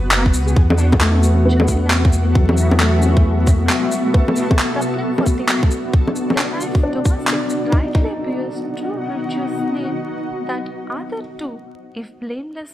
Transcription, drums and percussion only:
0.11 clap
0.26 kick
0.34 shaker
0.48 shaker
0.57 kick
0.70 low bongo
0.78 shaker
0.92 kick, low bongo
1.01 clap
1.23 shaker
1.60 low bongo
1.68 kick, shaker
1.90 clap
2.05 kick
2.13 shaker
2.35 kick
2.49 low bongo
2.57 shaker
2.71 low bongo
2.80 clap
3.02 shaker
3.17 kick
3.47 kick, shaker
3.69 clap
3.92 shaker
4.14 kick
4.28 low bongo
4.36 shaker
4.51 kick, low bongo
4.59 clap
4.81 shaker
5.18 low bongo
5.26 kick, shaker
5.48 clap
5.63 kick
5.71 shaker
5.94 kick
6.08 low bongo
6.16 shaker
6.30 low bongo
6.38 clap
6.61 shaker
6.75 kick
7.05 kick, shaker
7.27 clap
7.50 shaker
7.72 kick
7.95 kick

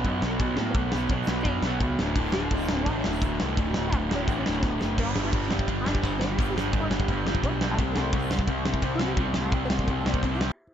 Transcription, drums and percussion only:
0.05 kick, ride
0.22 snare
0.40 kick, ride
0.57 snare
0.75 kick, ride
0.92 snare
1.10 kick, ride
1.27 snare
1.45 kick, ride
1.62 snare
1.81 kick, ride
1.99 snare
2.16 kick, ride
2.32 snare
2.51 kick, ride
2.69 snare
2.86 kick, ride
3.04 snare
3.22 kick, ride
3.40 snare
3.57 kick, ride
3.74 snare
3.93 kick, ride
4.11 snare
4.28 kick, ride
4.46 snare
4.63 kick, snare
4.81 snare
4.98 kick, crash
5.16 snare
5.33 kick, ride
5.51 snare
5.59 kick
5.68 kick, ride
5.86 snare
5.95 kick
6.04 kick, ride
6.21 snare
6.39 kick, ride
6.58 snare
6.73 kick, ride
6.91 snare
7.00 kick
7.08 kick, ride
7.27 snare
7.35 kick
7.44 kick, ride
7.61 snare
7.79 kick, ride
7.96 snare
8.13 kick, ride
8.31 snare
8.39 kick
8.48 kick, ride
8.65 snare
8.74 kick
8.82 kick, ride
8.99 snare
9.17 kick, ride
9.34 snare
9.52 kick, ride
9.70 snare
9.79 kick
9.88 kick, ride
10.06 snare
10.14 kick
10.23 kick, ride
10.41 snare

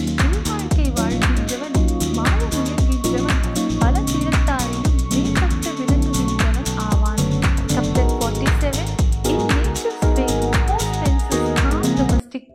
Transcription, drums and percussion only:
0.07 closed hi-hat, high conga, shekere
0.19 kick, clap, closed hi-hat, shekere
0.33 closed hi-hat, shekere
0.45 open hi-hat, shekere
0.59 closed hi-hat, shekere
0.71 kick, closed hi-hat, shekere
0.84 closed hi-hat, shekere
0.97 open hi-hat, shekere
1.10 low conga, shekere
1.23 kick, clap, closed hi-hat, shekere
1.36 closed hi-hat, shekere
1.48 open hi-hat, shekere
1.63 shekere
1.75 kick, closed hi-hat, shekere
1.87 closed hi-hat, shekere
2.00 open hi-hat, low conga, shekere
2.14 closed hi-hat, high conga, shekere
2.26 kick, clap, closed hi-hat, shekere
2.40 closed hi-hat, shekere
2.52 open hi-hat, shekere
2.65 closed hi-hat, shekere
2.78 kick, closed hi-hat, shekere
2.92 closed hi-hat, shekere
3.04 open hi-hat, shekere
3.17 shekere
3.30 kick, clap, closed hi-hat, shekere
3.43 closed hi-hat, shekere
3.56 open hi-hat, shekere
3.70 shekere
3.81 kick, closed hi-hat, shekere
3.95 closed hi-hat, shekere
4.07 open hi-hat, low conga, shekere
4.21 closed hi-hat, high conga, shekere
4.33 kick, clap, closed hi-hat, shekere
4.47 closed hi-hat, shekere
4.59 open hi-hat, shekere
4.73 closed hi-hat, shekere
4.85 kick, closed hi-hat, shekere
4.99 closed hi-hat, shekere
5.11 open hi-hat, shekere
5.24 low conga, shekere
5.36 kick, clap, closed hi-hat, shekere
5.50 closed hi-hat, shekere
5.63 open hi-hat, shekere
5.76 shekere
5.88 kick, closed hi-hat, shekere
6.02 closed hi-hat, shekere
6.14 open hi-hat, low conga, shekere
6.28 closed hi-hat, high conga, shekere
6.39 kick, clap, closed hi-hat, shekere
6.54 closed hi-hat, shekere
6.66 open hi-hat, shekere
6.80 closed hi-hat, shekere
6.91 kick, closed hi-hat, shekere
7.06 closed hi-hat, shekere
7.18 open hi-hat, shekere
7.31 shekere
7.43 kick, clap, closed hi-hat, shekere
7.57 closed hi-hat, shekere
7.69 open hi-hat, shekere
7.84 shekere
7.95 kick, closed hi-hat, shekere
8.09 closed hi-hat, shekere
8.21 open hi-hat, low conga, shekere
8.34 closed hi-hat, high conga, shekere
8.46 kick, clap, closed hi-hat, shekere
8.61 closed hi-hat, shekere
8.73 open hi-hat, shekere
8.87 closed hi-hat, shekere
8.99 kick, closed hi-hat, shekere
9.12 closed hi-hat, shekere
9.24 open hi-hat, shekere
9.38 low conga, shekere
9.50 kick, clap, closed hi-hat, shekere
9.64 closed hi-hat, shekere
9.75 open hi-hat, shekere
9.90 shekere
10.02 kick, closed hi-hat, shekere
10.16 closed hi-hat, shekere
10.28 open hi-hat, low conga, shekere
10.42 closed hi-hat, high conga, shekere
10.53 kick, clap, closed hi-hat, shekere
10.68 closed hi-hat, shekere
10.79 open hi-hat, shekere
10.93 closed hi-hat, shekere
11.05 kick, closed hi-hat, shekere
11.19 closed hi-hat, shekere
11.31 open hi-hat, shekere
11.45 shekere
11.57 kick, clap, closed hi-hat, shekere
11.71 closed hi-hat, shekere
11.83 open hi-hat, shekere
11.97 shekere
12.09 kick, closed hi-hat, shekere

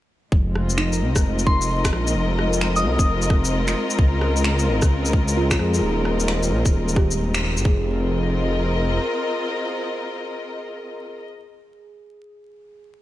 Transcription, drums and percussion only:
0.32 kick
0.56 cross-stick
0.70 shaker
0.78 finger snap
0.93 shaker
1.16 kick, cross-stick, shaker
1.39 shaker
1.47 kick
1.62 shaker
1.85 finger snap, kick, cross-stick, shaker
1.93 cross-stick
2.07 shaker
2.39 cross-stick
2.53 shaker
2.61 finger snap
2.76 shaker
2.99 kick, shaker
3.22 shaker
3.30 kick, cross-stick
3.45 shaker
3.68 finger snap, shaker
3.90 shaker
3.99 kick
4.21 cross-stick
4.37 shaker
4.44 finger snap
4.59 shaker
4.82 kick, cross-stick, shaker
5.06 shaker
5.13 kick
5.28 shaker
5.51 finger snap, kick, cross-stick, shaker
5.59 cross-stick
5.74 shaker
6.05 cross-stick
6.20 shaker
6.28 finger snap
6.43 shaker
6.66 kick, shaker
6.89 shaker
6.96 kick, cross-stick
7.11 shaker
7.34 finger snap, shaker
7.57 shaker
7.65 kick

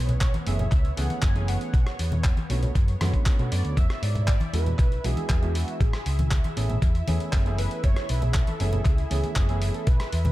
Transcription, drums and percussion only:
0.09 closed hi-hat, low conga
0.21 kick, clap, closed hi-hat
0.34 closed hi-hat, high conga
0.47 open hi-hat
0.59 closed hi-hat, low conga
0.71 kick, clap, closed hi-hat
0.85 closed hi-hat
0.97 open hi-hat
1.10 closed hi-hat, high conga
1.22 kick, clap, closed hi-hat
1.36 closed hi-hat
1.48 open hi-hat
1.61 closed hi-hat
1.74 kick, closed hi-hat
1.87 cross-stick, closed hi-hat
1.99 open hi-hat
2.12 closed hi-hat, high conga, low conga
2.24 kick, clap, closed hi-hat
2.37 closed hi-hat, high conga
2.50 open hi-hat
2.63 closed hi-hat, low conga
2.75 kick, closed hi-hat
2.88 closed hi-hat
3.01 cross-stick, open hi-hat, high conga
3.14 kick, closed hi-hat
3.26 kick, clap, open hi-hat
3.39 closed hi-hat
3.52 open hi-hat
3.65 closed hi-hat
3.77 kick, closed hi-hat
3.90 cross-stick, closed hi-hat
4.03 open hi-hat
4.15 closed hi-hat, low conga
4.28 kick, clap, closed hi-hat
4.40 closed hi-hat, high conga
4.54 open hi-hat
4.66 closed hi-hat, low conga
4.79 kick, clap, closed hi-hat
4.92 closed hi-hat
5.04 open hi-hat
5.17 closed hi-hat, high conga
5.29 kick, clap, closed hi-hat
5.43 closed hi-hat
5.55 open hi-hat
5.68 closed hi-hat
5.81 kick, closed hi-hat
5.93 cross-stick, closed hi-hat
6.06 open hi-hat
6.19 closed hi-hat, high conga, low conga
6.31 kick, clap, closed hi-hat
6.44 closed hi-hat, high conga
6.57 open hi-hat
6.69 closed hi-hat, low conga
6.82 kick, closed hi-hat
6.95 closed hi-hat
7.08 open hi-hat, high conga
7.20 closed hi-hat
7.33 kick, clap, open hi-hat
7.46 closed hi-hat
7.58 open hi-hat
7.71 closed hi-hat
7.84 kick, closed hi-hat
7.96 cross-stick, closed hi-hat
8.09 open hi-hat
8.22 closed hi-hat, low conga
8.34 kick, clap, closed hi-hat
8.47 closed hi-hat, high conga
8.60 open hi-hat
8.73 closed hi-hat, low conga
8.85 kick, clap, closed hi-hat
8.98 closed hi-hat
9.11 open hi-hat
9.24 closed hi-hat, high conga
9.36 kick, clap, closed hi-hat
9.49 closed hi-hat
9.62 open hi-hat
9.74 closed hi-hat
9.87 kick, closed hi-hat
10.00 cross-stick, closed hi-hat
10.13 open hi-hat
10.25 closed hi-hat, high conga, low conga

